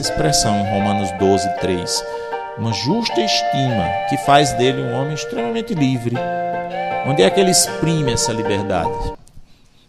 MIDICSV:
0, 0, Header, 1, 5, 480
1, 0, Start_track
1, 0, Tempo, 764331
1, 28, Time_signature, 2, 2, 24, 8
1, 5746, End_track
2, 0, Start_track
2, 0, Title_t, "Quena"
2, 0, Program_c, 0, 77
2, 37, Note_on_c, 0, 77, 89
2, 395, Note_on_c, 0, 79, 105
2, 405, Note_off_c, 0, 77, 0
2, 742, Note_off_c, 0, 79, 0
2, 746, Note_on_c, 0, 77, 93
2, 989, Note_on_c, 0, 73, 79
2, 998, Note_off_c, 0, 77, 0
2, 1083, Note_off_c, 0, 73, 0
2, 1083, Note_on_c, 0, 74, 79
2, 1704, Note_off_c, 0, 74, 0
2, 1941, Note_on_c, 0, 79, 89
2, 1971, Note_on_c, 0, 77, 97
2, 1977, Note_off_c, 0, 79, 0
2, 2304, Note_on_c, 0, 81, 106
2, 2313, Note_off_c, 0, 77, 0
2, 2328, Note_on_c, 0, 79, 115
2, 2334, Note_off_c, 0, 81, 0
2, 2661, Note_off_c, 0, 79, 0
2, 2668, Note_on_c, 0, 77, 102
2, 2887, Note_off_c, 0, 77, 0
2, 2906, Note_on_c, 0, 74, 84
2, 3597, Note_off_c, 0, 74, 0
2, 3851, Note_on_c, 0, 79, 84
2, 3873, Note_on_c, 0, 77, 91
2, 3879, Note_off_c, 0, 79, 0
2, 4190, Note_off_c, 0, 77, 0
2, 4213, Note_on_c, 0, 79, 116
2, 4552, Note_off_c, 0, 79, 0
2, 4564, Note_on_c, 0, 79, 90
2, 4585, Note_on_c, 0, 77, 98
2, 4591, Note_off_c, 0, 79, 0
2, 4809, Note_on_c, 0, 74, 82
2, 4819, Note_off_c, 0, 77, 0
2, 5538, Note_off_c, 0, 74, 0
2, 5746, End_track
3, 0, Start_track
3, 0, Title_t, "Charango"
3, 0, Program_c, 1, 24
3, 24, Note_on_c, 1, 69, 80
3, 26, Note_on_c, 1, 72, 82
3, 30, Note_on_c, 1, 77, 85
3, 256, Note_off_c, 1, 69, 0
3, 260, Note_off_c, 1, 72, 0
3, 264, Note_on_c, 1, 69, 54
3, 265, Note_off_c, 1, 77, 0
3, 268, Note_on_c, 1, 72, 61
3, 273, Note_on_c, 1, 77, 60
3, 376, Note_off_c, 1, 77, 0
3, 384, Note_on_c, 1, 77, 54
3, 385, Note_off_c, 1, 69, 0
3, 385, Note_off_c, 1, 72, 0
3, 393, Note_on_c, 1, 72, 41
3, 497, Note_off_c, 1, 72, 0
3, 501, Note_off_c, 1, 77, 0
3, 501, Note_on_c, 1, 69, 75
3, 504, Note_on_c, 1, 72, 80
3, 508, Note_on_c, 1, 77, 84
3, 734, Note_off_c, 1, 69, 0
3, 740, Note_off_c, 1, 72, 0
3, 742, Note_on_c, 1, 69, 62
3, 746, Note_off_c, 1, 77, 0
3, 748, Note_on_c, 1, 72, 62
3, 753, Note_on_c, 1, 77, 57
3, 856, Note_off_c, 1, 77, 0
3, 863, Note_off_c, 1, 69, 0
3, 863, Note_off_c, 1, 72, 0
3, 863, Note_on_c, 1, 77, 52
3, 870, Note_on_c, 1, 72, 39
3, 982, Note_off_c, 1, 72, 0
3, 984, Note_off_c, 1, 77, 0
3, 984, Note_on_c, 1, 67, 74
3, 985, Note_on_c, 1, 70, 75
3, 987, Note_on_c, 1, 74, 86
3, 987, Note_on_c, 1, 79, 82
3, 991, Note_on_c, 1, 82, 78
3, 1212, Note_off_c, 1, 79, 0
3, 1217, Note_off_c, 1, 70, 0
3, 1220, Note_off_c, 1, 74, 0
3, 1220, Note_on_c, 1, 79, 66
3, 1223, Note_off_c, 1, 67, 0
3, 1223, Note_off_c, 1, 82, 0
3, 1224, Note_on_c, 1, 70, 62
3, 1227, Note_on_c, 1, 74, 56
3, 1230, Note_on_c, 1, 82, 60
3, 1330, Note_off_c, 1, 82, 0
3, 1337, Note_off_c, 1, 74, 0
3, 1338, Note_off_c, 1, 70, 0
3, 1338, Note_on_c, 1, 82, 53
3, 1341, Note_off_c, 1, 79, 0
3, 1344, Note_on_c, 1, 74, 50
3, 1346, Note_on_c, 1, 70, 44
3, 1449, Note_off_c, 1, 74, 0
3, 1450, Note_off_c, 1, 70, 0
3, 1451, Note_off_c, 1, 82, 0
3, 1454, Note_on_c, 1, 67, 83
3, 1454, Note_on_c, 1, 79, 90
3, 1457, Note_on_c, 1, 70, 88
3, 1457, Note_on_c, 1, 74, 86
3, 1458, Note_on_c, 1, 82, 85
3, 1689, Note_off_c, 1, 79, 0
3, 1693, Note_off_c, 1, 70, 0
3, 1696, Note_off_c, 1, 74, 0
3, 1696, Note_on_c, 1, 79, 54
3, 1697, Note_off_c, 1, 82, 0
3, 1698, Note_off_c, 1, 67, 0
3, 1700, Note_on_c, 1, 70, 62
3, 1704, Note_on_c, 1, 74, 65
3, 1704, Note_on_c, 1, 82, 74
3, 1808, Note_off_c, 1, 82, 0
3, 1813, Note_off_c, 1, 74, 0
3, 1815, Note_on_c, 1, 82, 57
3, 1816, Note_off_c, 1, 70, 0
3, 1819, Note_off_c, 1, 79, 0
3, 1821, Note_on_c, 1, 74, 48
3, 1823, Note_on_c, 1, 70, 44
3, 1931, Note_off_c, 1, 70, 0
3, 1934, Note_off_c, 1, 74, 0
3, 1934, Note_on_c, 1, 69, 80
3, 1938, Note_off_c, 1, 82, 0
3, 1941, Note_on_c, 1, 74, 76
3, 1941, Note_on_c, 1, 77, 92
3, 2161, Note_off_c, 1, 69, 0
3, 2168, Note_off_c, 1, 74, 0
3, 2168, Note_on_c, 1, 69, 52
3, 2172, Note_off_c, 1, 77, 0
3, 2175, Note_on_c, 1, 74, 59
3, 2180, Note_on_c, 1, 77, 64
3, 2286, Note_off_c, 1, 77, 0
3, 2294, Note_off_c, 1, 69, 0
3, 2294, Note_off_c, 1, 74, 0
3, 2294, Note_on_c, 1, 77, 55
3, 2302, Note_on_c, 1, 74, 43
3, 2405, Note_off_c, 1, 74, 0
3, 2408, Note_off_c, 1, 77, 0
3, 2412, Note_on_c, 1, 69, 78
3, 2413, Note_on_c, 1, 74, 80
3, 2415, Note_on_c, 1, 77, 86
3, 2646, Note_off_c, 1, 69, 0
3, 2651, Note_off_c, 1, 74, 0
3, 2654, Note_on_c, 1, 69, 59
3, 2656, Note_off_c, 1, 77, 0
3, 2658, Note_on_c, 1, 74, 67
3, 2663, Note_on_c, 1, 77, 66
3, 2769, Note_off_c, 1, 77, 0
3, 2777, Note_off_c, 1, 69, 0
3, 2777, Note_off_c, 1, 74, 0
3, 2777, Note_on_c, 1, 77, 55
3, 2784, Note_on_c, 1, 74, 42
3, 2892, Note_off_c, 1, 74, 0
3, 2895, Note_off_c, 1, 77, 0
3, 2898, Note_on_c, 1, 70, 69
3, 2899, Note_on_c, 1, 74, 76
3, 2902, Note_on_c, 1, 77, 87
3, 3131, Note_off_c, 1, 70, 0
3, 3137, Note_off_c, 1, 74, 0
3, 3138, Note_off_c, 1, 77, 0
3, 3139, Note_on_c, 1, 70, 55
3, 3144, Note_on_c, 1, 74, 59
3, 3145, Note_on_c, 1, 77, 65
3, 3247, Note_off_c, 1, 77, 0
3, 3255, Note_on_c, 1, 77, 51
3, 3256, Note_off_c, 1, 74, 0
3, 3259, Note_off_c, 1, 70, 0
3, 3264, Note_on_c, 1, 74, 39
3, 3369, Note_off_c, 1, 74, 0
3, 3373, Note_off_c, 1, 77, 0
3, 3373, Note_on_c, 1, 70, 77
3, 3377, Note_on_c, 1, 74, 84
3, 3380, Note_on_c, 1, 77, 88
3, 3610, Note_off_c, 1, 70, 0
3, 3614, Note_off_c, 1, 74, 0
3, 3618, Note_on_c, 1, 70, 59
3, 3620, Note_off_c, 1, 77, 0
3, 3622, Note_on_c, 1, 74, 62
3, 3627, Note_on_c, 1, 77, 67
3, 3729, Note_off_c, 1, 77, 0
3, 3736, Note_on_c, 1, 77, 48
3, 3738, Note_off_c, 1, 74, 0
3, 3739, Note_off_c, 1, 70, 0
3, 3745, Note_on_c, 1, 74, 43
3, 3858, Note_off_c, 1, 77, 0
3, 3861, Note_off_c, 1, 74, 0
3, 3861, Note_on_c, 1, 69, 79
3, 3864, Note_on_c, 1, 72, 86
3, 3867, Note_on_c, 1, 77, 83
3, 4094, Note_off_c, 1, 69, 0
3, 4097, Note_off_c, 1, 72, 0
3, 4102, Note_on_c, 1, 69, 60
3, 4103, Note_off_c, 1, 77, 0
3, 4105, Note_on_c, 1, 72, 65
3, 4111, Note_on_c, 1, 77, 65
3, 4212, Note_off_c, 1, 77, 0
3, 4219, Note_off_c, 1, 72, 0
3, 4220, Note_on_c, 1, 77, 52
3, 4221, Note_off_c, 1, 69, 0
3, 4227, Note_on_c, 1, 72, 41
3, 4331, Note_off_c, 1, 72, 0
3, 4332, Note_off_c, 1, 77, 0
3, 4333, Note_on_c, 1, 69, 78
3, 4338, Note_on_c, 1, 72, 69
3, 4339, Note_on_c, 1, 77, 84
3, 4575, Note_off_c, 1, 69, 0
3, 4578, Note_off_c, 1, 72, 0
3, 4580, Note_off_c, 1, 77, 0
3, 4583, Note_on_c, 1, 69, 51
3, 4586, Note_on_c, 1, 72, 63
3, 4592, Note_on_c, 1, 77, 57
3, 4693, Note_off_c, 1, 77, 0
3, 4700, Note_on_c, 1, 77, 49
3, 4702, Note_off_c, 1, 69, 0
3, 4703, Note_off_c, 1, 72, 0
3, 4711, Note_on_c, 1, 72, 39
3, 4812, Note_off_c, 1, 72, 0
3, 4813, Note_off_c, 1, 77, 0
3, 4815, Note_on_c, 1, 67, 80
3, 4816, Note_on_c, 1, 79, 81
3, 4818, Note_on_c, 1, 70, 79
3, 4818, Note_on_c, 1, 74, 86
3, 4821, Note_on_c, 1, 82, 86
3, 5053, Note_off_c, 1, 70, 0
3, 5053, Note_off_c, 1, 79, 0
3, 5056, Note_off_c, 1, 74, 0
3, 5059, Note_off_c, 1, 67, 0
3, 5060, Note_off_c, 1, 82, 0
3, 5060, Note_on_c, 1, 79, 52
3, 5061, Note_on_c, 1, 70, 64
3, 5064, Note_on_c, 1, 74, 60
3, 5068, Note_on_c, 1, 82, 61
3, 5174, Note_off_c, 1, 82, 0
3, 5179, Note_off_c, 1, 74, 0
3, 5181, Note_off_c, 1, 79, 0
3, 5182, Note_off_c, 1, 70, 0
3, 5182, Note_on_c, 1, 82, 55
3, 5187, Note_on_c, 1, 74, 41
3, 5192, Note_on_c, 1, 70, 43
3, 5298, Note_off_c, 1, 70, 0
3, 5302, Note_off_c, 1, 74, 0
3, 5303, Note_off_c, 1, 82, 0
3, 5304, Note_on_c, 1, 67, 74
3, 5305, Note_on_c, 1, 70, 82
3, 5305, Note_on_c, 1, 79, 82
3, 5309, Note_on_c, 1, 74, 89
3, 5310, Note_on_c, 1, 82, 85
3, 5539, Note_off_c, 1, 79, 0
3, 5541, Note_off_c, 1, 70, 0
3, 5544, Note_off_c, 1, 67, 0
3, 5544, Note_off_c, 1, 74, 0
3, 5547, Note_off_c, 1, 82, 0
3, 5547, Note_on_c, 1, 79, 72
3, 5549, Note_on_c, 1, 70, 64
3, 5551, Note_on_c, 1, 74, 61
3, 5556, Note_on_c, 1, 82, 78
3, 5660, Note_off_c, 1, 82, 0
3, 5664, Note_off_c, 1, 74, 0
3, 5666, Note_off_c, 1, 79, 0
3, 5667, Note_off_c, 1, 70, 0
3, 5668, Note_on_c, 1, 82, 53
3, 5672, Note_on_c, 1, 74, 49
3, 5677, Note_on_c, 1, 70, 36
3, 5746, Note_off_c, 1, 70, 0
3, 5746, Note_off_c, 1, 74, 0
3, 5746, Note_off_c, 1, 82, 0
3, 5746, End_track
4, 0, Start_track
4, 0, Title_t, "Pan flute"
4, 0, Program_c, 2, 75
4, 32, Note_on_c, 2, 72, 82
4, 396, Note_on_c, 2, 74, 79
4, 405, Note_off_c, 2, 72, 0
4, 750, Note_off_c, 2, 74, 0
4, 753, Note_on_c, 2, 72, 74
4, 992, Note_on_c, 2, 70, 71
4, 1001, Note_off_c, 2, 72, 0
4, 1706, Note_off_c, 2, 70, 0
4, 1945, Note_on_c, 2, 74, 90
4, 2312, Note_off_c, 2, 74, 0
4, 2312, Note_on_c, 2, 74, 88
4, 2665, Note_off_c, 2, 74, 0
4, 2669, Note_on_c, 2, 72, 73
4, 2888, Note_off_c, 2, 72, 0
4, 2911, Note_on_c, 2, 70, 77
4, 3600, Note_off_c, 2, 70, 0
4, 3864, Note_on_c, 2, 72, 78
4, 4197, Note_off_c, 2, 72, 0
4, 4207, Note_on_c, 2, 74, 76
4, 4549, Note_off_c, 2, 74, 0
4, 4572, Note_on_c, 2, 72, 75
4, 4811, Note_on_c, 2, 70, 74
4, 4820, Note_off_c, 2, 72, 0
4, 5539, Note_off_c, 2, 70, 0
4, 5746, End_track
5, 0, Start_track
5, 0, Title_t, "Nylon-string guitar"
5, 0, Program_c, 3, 24
5, 3861, Note_on_c, 3, 53, 74
5, 4100, Note_on_c, 3, 69, 50
5, 4333, Note_off_c, 3, 69, 0
5, 4340, Note_on_c, 3, 72, 58
5, 4573, Note_off_c, 3, 72, 0
5, 4583, Note_on_c, 3, 69, 51
5, 4797, Note_off_c, 3, 53, 0
5, 4815, Note_off_c, 3, 69, 0
5, 4824, Note_on_c, 3, 55, 73
5, 5062, Note_on_c, 3, 70, 58
5, 5295, Note_off_c, 3, 70, 0
5, 5305, Note_on_c, 3, 62, 58
5, 5538, Note_off_c, 3, 62, 0
5, 5547, Note_on_c, 3, 70, 56
5, 5746, Note_off_c, 3, 55, 0
5, 5746, Note_off_c, 3, 70, 0
5, 5746, End_track
0, 0, End_of_file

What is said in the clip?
expressão em Romanos 12, 3, uma justa estima que faz dele um homem extremamente livre. Onde é que ele exprime essa liberdade?